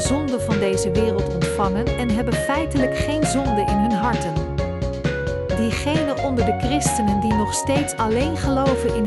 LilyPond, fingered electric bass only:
\new Staff \with { instrumentName = "Fingered electric bass" } { \clef bass \time 4/4 \key fis \major \tempo 4 = 132 fis,,8 r16 fis,,8 r16 gis,,16 fis,,16 fis,8 cis,8 dis,8. cis,16 | cis,8 r16 cis,8 r16 dis,16 cis,16 cis8 gis,,8 ais,,8 b,,8 | cis,8 r16 cis,8 r16 dis,16 cis,16 eis,8 b,,8 cis,8 eis,,8 | fis,,8 r16 fis,,8 r16 gis,,16 fis,,16 fis,8 cis,8 dis,8 eis,,8 |
fis,,8 r16 fis,,8 r16 gis,,16 fis,,16 fis,8 cis,8 dis,8 b,,8 | }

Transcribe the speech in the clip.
zonden van deze wereld ontvangen en hebben feitelijk geen zonde in hun harten. Diegenen onder de christenen die nog steeds alleen geloven in